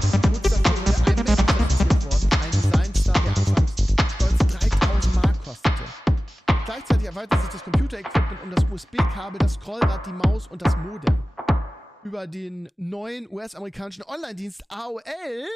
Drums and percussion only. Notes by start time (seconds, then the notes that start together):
0.02 open hi-hat, cabasa
0.13 closed hi-hat, cabasa
0.23 kick, closed hi-hat, cabasa
0.34 closed hi-hat, cabasa
0.44 open hi-hat, cabasa
0.55 closed hi-hat, cabasa
0.65 kick, clap, closed hi-hat, cabasa
0.76 closed hi-hat, cabasa
0.86 open hi-hat, cabasa
0.97 closed hi-hat, cabasa
1.07 kick, closed hi-hat, cabasa
1.17 closed hi-hat, cabasa
1.27 open hi-hat, cabasa
1.38 clap, closed hi-hat, cabasa
1.49 kick, clap, closed hi-hat, cabasa
1.59 closed hi-hat
1.69 open hi-hat, cabasa
1.80 closed hi-hat, cabasa
1.90 kick, closed hi-hat, cabasa
2.00 closed hi-hat, cabasa
2.11 open hi-hat, cabasa
2.21 closed hi-hat, cabasa
2.32 kick, clap, closed hi-hat, cabasa
2.42 closed hi-hat, cabasa
2.52 open hi-hat, cabasa
2.63 closed hi-hat, cabasa
2.74 kick, closed hi-hat, cabasa
2.84 closed hi-hat, cabasa
2.94 open hi-hat, cabasa
3.05 closed hi-hat, cabasa
3.15 kick, clap, closed hi-hat, cabasa
3.26 closed hi-hat
3.36 open hi-hat, cabasa
3.47 closed hi-hat, cabasa
3.57 kick, closed hi-hat, cabasa
3.67 closed hi-hat, cabasa
3.77 open hi-hat, cabasa
3.88 closed hi-hat, cabasa
3.99 kick, clap, closed hi-hat, cabasa
4.09 closed hi-hat, cabasa
4.20 open hi-hat, cabasa
4.30 closed hi-hat, cabasa
4.40 kick, closed hi-hat, cabasa
4.50 closed hi-hat, cabasa
4.61 open hi-hat, cabasa
4.72 clap, cabasa
4.82 kick, clap, closed hi-hat, cabasa
4.92 closed hi-hat
5.02 open hi-hat, cabasa
5.13 closed hi-hat, cabasa
5.24 kick, closed hi-hat
5.34 closed hi-hat
5.44 open hi-hat
5.55 closed hi-hat
5.65 kick, clap, closed hi-hat
5.76 closed hi-hat
5.86 open hi-hat
5.97 closed hi-hat
6.07 kick, closed hi-hat
6.17 closed hi-hat
6.28 open hi-hat
6.38 closed hi-hat
6.49 kick, clap, closed hi-hat
6.59 closed hi-hat
6.69 open hi-hat
6.80 closed hi-hat
6.90 kick, closed hi-hat
7.01 closed hi-hat
7.11 open hi-hat
7.22 closed hi-hat
7.32 kick, clap, closed hi-hat
7.42 closed hi-hat
7.53 open hi-hat
7.63 closed hi-hat
7.74 kick, closed hi-hat
7.84 closed hi-hat
7.94 open hi-hat
8.05 clap, closed hi-hat
8.15 kick, clap
8.26 closed hi-hat
8.36 open hi-hat
8.47 closed hi-hat
8.57 kick
8.67 closed hi-hat
8.78 open hi-hat
8.88 closed hi-hat
8.99 kick, clap
9.09 closed hi-hat
9.20 open hi-hat
9.30 closed hi-hat
9.40 kick
9.51 closed hi-hat
9.61 open hi-hat
9.72 closed hi-hat
9.82 kick, clap
9.92 closed hi-hat
10.03 open hi-hat
10.13 closed hi-hat
10.24 kick
10.34 closed hi-hat
10.45 open hi-hat
10.55 closed hi-hat
10.65 kick, clap
10.76 closed hi-hat
10.86 open hi-hat
10.97 closed hi-hat
11.07 kick
11.17 closed hi-hat
11.28 open hi-hat
11.38 clap
11.49 kick, clap
11.59 closed hi-hat
11.69 open hi-hat
11.80 closed hi-hat